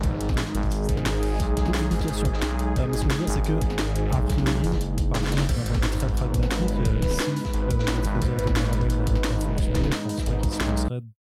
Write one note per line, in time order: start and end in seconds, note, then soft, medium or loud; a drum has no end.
0.00 0.36 G#1 loud
0.00 5.45 G#3 medium
0.00 5.45 D#4 medium
0.00 5.47 G#4 loud
0.00 kick loud
0.00 closed hi-hat medium
0.21 closed hi-hat medium
0.29 kick loud
0.29 snare soft
0.37 snare loud
0.37 closed hi-hat medium
0.46 snare medium
0.55 0.87 G#1 loud
0.55 closed hi-hat medium
0.63 kick medium
0.63 closed hi-hat soft
0.71 closed hi-hat medium
0.89 1.38 G#1 loud
0.89 kick loud
0.89 closed hi-hat medium
0.97 snare soft
1.06 snare loud
1.06 closed hi-hat medium
1.23 closed hi-hat medium
1.40 1.90 B1 loud
1.40 kick loud
1.40 closed hi-hat medium
1.57 kick loud
1.57 snare soft
1.57 closed hi-hat medium
1.65 snare soft
1.74 snare loud
1.74 closed hi-hat medium
1.91 2.41 G#1 medium
1.91 closed hi-hat medium
1.91 open hi-hat medium
1.99 kick medium
1.99 snare medium
2.08 closed hi-hat medium
2.25 kick loud
2.25 closed hi-hat medium
2.34 snare medium
2.41 2.75 B1 loud
2.41 snare loud
2.41 closed hi-hat medium
2.51 snare soft
2.59 closed hi-hat medium
2.76 3.09 G#1 loud
2.76 kick loud
2.76 closed hi-hat medium
2.93 closed hi-hat medium
3.02 kick loud
3.02 snare soft
3.10 snare loud
3.10 closed hi-hat loud
3.10 closed hi-hat medium
3.19 snare medium
3.27 3.60 G#1 loud
3.27 closed hi-hat medium
3.36 kick medium
3.36 closed hi-hat soft
3.44 closed hi-hat medium
3.61 4.11 G#1 loud
3.61 kick loud
3.61 closed hi-hat loud
3.61 closed hi-hat medium
3.70 snare soft
3.78 snare loud
3.78 closed hi-hat medium
3.96 closed hi-hat medium
4.12 4.62 B1 loud
4.12 kick loud
4.12 closed hi-hat medium
4.29 kick loud
4.29 snare soft
4.29 closed hi-hat medium
4.29 closed hi-hat loud
4.38 snare medium
4.47 snare loud
4.47 closed hi-hat loud
4.47 closed hi-hat medium
4.64 5.48 F#1 loud
4.64 closed hi-hat medium
4.64 open hi-hat medium
4.72 kick medium
4.72 snare medium
4.81 closed hi-hat medium
4.98 kick loud
4.98 closed hi-hat loud
4.98 closed hi-hat medium
5.14 snare loud
5.14 snare medium
5.14 closed hi-hat medium
5.23 snare loud
5.23 closed hi-hat medium
5.26 snare medium
5.32 snare loud
5.32 closed hi-hat loud
5.32 closed hi-hat medium
5.38 snare loud
5.40 snare loud
5.40 closed hi-hat medium
5.49 5.82 G#1 loud
5.49 10.88 G#3 medium
5.49 10.88 D#4 medium
5.49 10.88 B4 loud
5.49 kick loud
5.49 closed hi-hat loud
5.49 closed hi-hat medium
5.49 crash loud
5.66 closed hi-hat medium
5.66 closed hi-hat loud
5.75 kick loud
5.75 snare medium
5.83 7.18 G#1 loud
5.83 snare loud
5.83 closed hi-hat medium
5.91 snare medium
6.00 closed hi-hat loud
6.00 closed hi-hat medium
6.09 kick medium
6.09 closed hi-hat soft
6.17 closed hi-hat medium
6.34 kick loud
6.34 closed hi-hat loud
6.34 closed hi-hat medium
6.43 snare soft
6.51 snare loud
6.51 closed hi-hat medium
6.68 closed hi-hat medium
6.85 kick loud
6.85 closed hi-hat medium
7.02 kick loud
7.02 snare soft
7.02 closed hi-hat medium
7.11 snare medium
7.19 snare loud
7.19 closed hi-hat medium
7.36 closed hi-hat medium
7.36 open hi-hat medium
7.45 kick medium
7.45 snare medium
7.53 7.69 G#1 loud
7.53 closed hi-hat medium
7.70 kick loud
7.70 closed hi-hat medium
7.70 closed hi-hat loud
7.79 snare medium
7.88 8.03 A1 loud
7.88 snare loud
7.88 closed hi-hat medium
7.96 snare soft
8.04 8.20 G#1 medium
8.04 closed hi-hat medium
8.04 closed hi-hat loud
8.22 8.54 G#1 loud
8.22 kick loud
8.22 closed hi-hat medium
8.22 closed hi-hat loud
8.39 closed hi-hat medium
8.47 kick loud
8.47 snare medium
8.56 9.91 G#1 loud
8.56 snare loud
8.56 closed hi-hat medium
8.64 snare medium
8.73 closed hi-hat medium
8.81 kick medium
8.81 closed hi-hat soft
8.90 closed hi-hat medium
9.07 kick loud
9.07 closed hi-hat medium
9.15 snare soft
9.24 snare loud
9.24 closed hi-hat medium
9.41 closed hi-hat medium
9.58 kick loud
9.58 closed hi-hat medium
9.74 kick loud
9.74 snare soft
9.74 closed hi-hat medium
9.84 snare soft
9.92 snare loud
9.92 closed hi-hat medium
10.09 closed hi-hat medium
10.09 open hi-hat medium
10.18 kick medium
10.18 snare medium
10.26 10.59 G#1 loud
10.26 closed hi-hat medium
10.43 kick loud
10.43 closed hi-hat medium
10.52 snare medium
10.60 10.88 B1 medium
10.60 snare loud
10.60 closed hi-hat medium
10.69 snare soft
10.77 closed hi-hat medium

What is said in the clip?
voilà des, des systèmes de publication. Euh, mais ce que je veux dire, c'est que a priori, par contre, d'un point de vue très pragmatique, euh, si euh, les trésors de Marvel n'avaient pas fonctionné, je pense pas qu'ils se lanceraient